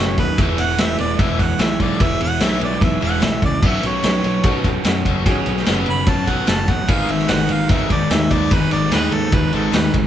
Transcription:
Already playing: F#1 B2 F#3 B3 C#4 F#4 B4 E5
0.00 B2 F#3 C#5
0.18 D#2 B2 F#3 B4, kick, ride
0.37 E1 E2 B2 E3 G#3 B3 E4 G#4 B4, kick, ride
0.41 E4
0.57 E1 E2 B2 F#5, ride
0.78 E1 E2 B2 E4 G#4 B4 E5, snare, clap, ride
0.98 E1 E2 B2 D5, ride
1.19 E1 E2 B2 E3 E4 G#4 B4 E5, kick, ride
1.39 E2 B2 F#5, kick, clap, ride
1.59 B1 E2 B2 E4 G#4 B4 E5, snare, clap, ride
1.80 B1 E2 B2 E3 D5, kick, ride
2.00 E1 E2 B2 E3 G#3 B3 E4 G#4 B4 E5, kick, ride
2.20 E1 E2 B2 F#5, ride
2.40 B1 E2 B2 E3 E4 G#4 C#5 E5, snare, clap, ride
2.60 B1 E2 B2, ride
2.64 D5
2.81 B1 E2 B2 E4 G#4 B4 E5, kick, ride
3.01 E1 E2 B2 E3 F#5, clap, ride
3.22 B1 E2 B2 E4 G#4 B4 E5, snare, clap, ride
3.42 C#2 E2 B2 D5, kick, ride
3.62 B1 B2 F#3 B3 C#4 F#4 B4, kick, crash
3.67 E5
3.83 B1 B2 F#3 C#5, ride
4.04 B1 B2 F#3 C#4 F#4 B4, snare, clap, ride
4.24 B1 B2 F#3, ride
4.43 B1 B2 F#3 B3 C#4 F#4 A4, kick, ride
4.64 B2 F#3, kick, clap, ride
4.85 F#2 B2 F#3 C#4 F#4 B4, snare, clap, ride
5.05 F#1 B2 F#3 B3, kick, ride
5.25 B1 B2 F#3 B3 C#4 F#4 G#4, kick, ride
5.46 B1 B2 F#3, ride
5.57 snare
5.66 F#1 B2 F#3 B3 C#4 F#4 B4, snare, clap, ride
5.86 F#1 B2 F#3 B5, ride
6.06 F#2 B2 F#3 C#4 F#4 C#5 A5, kick, ride
6.27 B1 B2 F#3 B3 F#5, kick, clap, ride
6.47 F#1 B2 F#3 C#4 F#4 B4 A5, snare, clap, ride
6.68 A1 B2 F#3 F#5, kick, ride
6.88 G#1 G#2 D#3 G#3 B3 D#4 G#4 B4 F5, kick, ride
7.09 G#1 G#2 D#3 E5, ride
7.19 snare
7.29 G#1 G#2 D#3 D#4 G#4 B4 F#5, snare, clap, ride
7.49 G#1 G#2 D#3 F5, ride
7.69 G#1 G#2 D#3 G#3 D#4 G#4 B4 E5, kick, ride
7.90 G#2 D#3 D5, kick, clap, ride
8.10 D#2 G#2 D#3 D#4 G#4 B4 E5, snare, clap, ride
8.31 D#2 G#2 D#3 G#3 D5, kick, ride
8.51 G#1 G#2 D#3 G#3 B3 D#4 G#4 B4, kick, ride
8.71 G#1 G#2 D#3 D5, ride
8.91 D#2 G#2 D#3 G#3 D#4 G#4 B4, snare, clap, ride
9.11 D#2 G#2 D#3 A4, ride
9.32 D#2 G#2 D#3 D#4 G#4 B4, kick, ride
9.52 G#1 G#2 D#3 G#3 A4, clap, ride
9.72 D#2 G#2 D#3 D#4 G#4 B4, snare, clap, ride
9.94 G#1 G#2 D#3, kick, ride

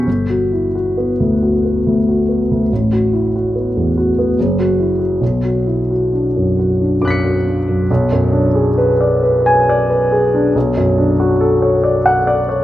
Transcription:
0.07 G1
0.30 F#4
0.53 E4
0.75 F#4
0.97 B3
1.20 D2
1.43 F#4
1.65 B3
1.86 D2
2.09 F#4
2.29 B3
2.51 D2
2.73 A1
2.92 F#4
3.13 E4
3.36 F#4
3.56 B3
3.77 E2
3.98 F#4
4.19 B3
4.39 F#1
4.59 F#4
4.80 E4
4.99 F#4
5.21 B1
5.44 F#4
5.67 E4
5.91 F#4
6.13 D4
6.36 F#2
6.59 F#4
6.81 D4
7.01 F#2 D6 F#6
7.08 B6 C#7
7.25 F#4
7.45 D4
7.68 F#2
7.91 B1
8.12 F#2
8.33 D4
8.55 G#4
8.78 B4
9.01 D5
9.23 B4
9.46 G#5
9.69 D5
9.90 B4
10.12 G#4
10.34 D4
10.55 B1
10.77 F#2
10.98 D4
11.20 F#4
11.41 A4
11.62 C#5
11.84 D5
12.06 F#5
12.27 D5
12.49 C#5

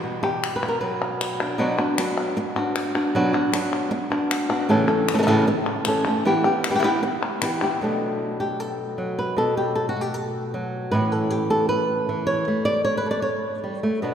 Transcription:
0.03 B2 F#4
0.23 G4, clap
0.44 clap
0.56 B4
0.63 B3, clap
0.68 A#4
0.81 F#3 B4
1.02 clap
1.21 clap
1.40 D4, clap
1.58 B2 F#3 B3 D4 F#4
1.78 B3 D4 F#4, clap
1.98 F#3 B3 D4 F#4, clap
2.18 clap
2.37 muted nylon-string guitar stroke
2.56 B3 D4 F#4, clap
2.76 clap
2.95 B3 D4 F#4, clap
3.15 B2 F#3 B3 D4 F#4
3.33 B3 D4 F#4, clap
3.52 F#3 B3 D4 F#4, clap
3.73 clap
3.91 muted nylon-string guitar stroke
4.10 B3 D4 F#4, clap
4.31 clap
4.49 B3 D4 F#4, clap
4.69 A2 C#3 E3 A3 C#4 A4
4.88 E3 A3 C#4 A4, clap
5.09 clap
5.14 C#3 E3 A3 C#4 A4
5.18 C#3 E3 A3 C#4 A4
5.23 C#3 E3 A3 C#4 A4
5.27 A2 C#3 E3 A3 C#4 A4, clap
5.47 muted nylon-string guitar stroke
5.66 clap
5.85 E3 A3 C#4 A4, clap
6.05 E3 A3 C#4 A4, clap
6.25 E3 B3 E4 G4
6.44 B3 E4 G4, clap
6.64 clap
6.70 E3 B3 E4 G4
6.74 E3 B3 E4 G4
6.79 E3 B3 E4 G4
6.83 E3 B3 E4 G4, clap
7.03 muted nylon-string guitar stroke
7.23 clap
7.42 E3 B3 E4 G4, clap
7.61 B3 E4 G4, clap
7.81 B2 F#3 A3 D4 A4
8.40 G4
8.60 A4
8.98 F#3
9.19 B4
9.36 B2 A4
9.57 G4
9.75 A4
9.89 F#4
9.97 A3
10.01 G4
10.14 A4
10.54 F#3
10.91 A2 E3 C#4 E4 B4
11.12 A4
11.30 G4
11.50 A4
11.69 B4
12.09 E3
12.27 C#5
12.48 A3
12.65 D5
12.85 C#5
12.97 B4
13.06 A4
13.11 D5
13.22 C#5
13.64 G3
13.83 A3
14.02 B2 B3 D4 B4

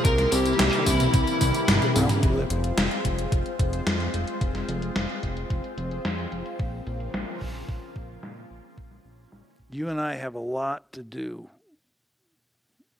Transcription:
0.05 C2 C3 E3 G3 A#3 C4 E4 G4 A#4, kick, closed hi-hat, tambourine
0.18 snare, closed hi-hat, tambourine
0.32 C2 G4, open hi-hat, tambourine
0.46 closed hi-hat, tambourine
0.59 C2, snare, closed hi-hat, tambourine
0.73 closed hi-hat, tambourine
0.86 C2 E4, kick, open hi-hat, tambourine
1.00 closed hi-hat, mid tom, tambourine
1.14 C2, kick, closed hi-hat, tambourine
1.27 closed hi-hat, tambourine
1.41 C2 C4 E4 G4 A#4, kick, open hi-hat, high tom, tambourine
1.55 closed hi-hat, tambourine
1.68 G1 C4 E4 G4 A#4, snare, closed hi-hat, mid tom, tambourine
1.82 closed hi-hat, mid tom, tambourine
1.96 C2, mid tom, open hi-hat, tambourine
2.09 closed hi-hat, mid tom, tambourine
2.23 F1 G#3 C4 F4 G#4 C5, kick, closed hi-hat
2.50 F1, closed hi-hat
2.64 closed hi-hat
2.77 F1, snare, closed hi-hat
2.91 closed hi-hat
3.05 F1, kick, closed hi-hat
3.19 closed hi-hat
3.32 F1, kick, closed hi-hat
3.46 closed hi-hat
3.59 F1 C4 F4 G#4 C5, kick, closed hi-hat
3.73 closed hi-hat
3.87 F2 C4 F4 G#4 C5, snare, closed hi-hat
4.00 closed hi-hat
4.14 F1, closed hi-hat
4.27 closed hi-hat
4.41 F1 C4 F4 G#4 C5, kick, closed hi-hat
4.55 snare, closed hi-hat
4.68 F1, closed hi-hat
4.82 closed hi-hat
4.96 F1, snare, closed hi-hat
5.10 closed hi-hat
5.23 F1, kick, closed hi-hat
5.37 closed hi-hat
5.50 F1, kick, closed hi-hat
5.64 closed hi-hat
5.78 F1 C4 F4 G#4 C5, closed hi-hat
5.91 closed hi-hat
6.05 F2 C4 F4 G#4 C5, snare, closed hi-hat
6.18 closed hi-hat
6.32 F1, closed hi-hat
6.46 closed hi-hat
6.59 A#1 C#3 F3 A#3 F4, kick, closed hi-hat
6.87 A#1, closed hi-hat
7.00 closed hi-hat
7.14 A#1, snare, closed hi-hat
7.28 closed hi-hat
7.41 A#1, kick, closed hi-hat
7.55 closed hi-hat
7.68 A#1, kick, closed hi-hat
7.82 closed hi-hat
7.96 A#1, kick, closed hi-hat
8.09 closed hi-hat
8.23 A#2, snare, closed hi-hat
8.37 closed hi-hat
8.50 A#1, closed hi-hat
8.64 closed hi-hat
8.78 A#1 C#4, kick, closed hi-hat
8.91 snare, closed hi-hat
9.05 A#1, closed hi-hat
9.19 closed hi-hat
9.32 A#1, snare, closed hi-hat
9.59 A#1, kick, closed hi-hat
9.73 closed hi-hat
9.87 A#1, kick, closed hi-hat
10.14 A#1, closed hi-hat
10.27 closed hi-hat
10.41 F2, snare
10.69 A#1

